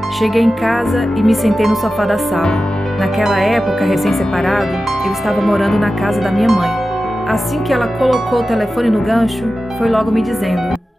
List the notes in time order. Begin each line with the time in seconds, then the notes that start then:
Already playing: G1 G2 G3 A4 C5 E5 A5
0.03 C6
0.16 A5
0.30 E5
0.44 C5
0.58 E4
0.71 G3
0.85 F#1 F#2
0.99 F#3
1.11 A4
1.25 C5
1.38 D5
1.51 A5
1.64 C6
1.79 A5
1.91 D5
2.05 C5
2.18 D4
2.32 F#3
2.43 G1 G2
2.58 D3
2.72 G4
2.85 B4
2.98 D5
3.12 G5
3.26 B5
3.40 G5
3.53 D5
3.66 B4
3.80 D4
3.93 D3
4.06 C2
4.21 G2
4.34 G4
4.47 C5
4.60 E5
4.73 G5
4.87 C6
5.00 G5
5.14 E5
5.28 C5
5.41 E4
5.54 G2
5.68 A1
5.82 A2
5.95 F#4
6.09 C5
6.22 F#5
6.36 C5
6.49 C6
6.63 F#5
6.76 C5
6.91 F#4
7.04 A2
7.18 F#4
7.31 A#1
7.44 A#2
7.58 F#4
7.71 C#5
7.86 E5
7.99 F#5
8.13 C#6
8.27 F#5
8.41 E5
8.56 C#5
8.70 E4
8.85 A#2
8.99 B1
9.14 B2
9.29 G4
9.42 B4
9.56 E5
9.70 G5
9.85 B1
10.00 F#2
10.14 F#4
10.29 B4
10.43 D#5
10.57 F#5
10.70 E1 E2 G5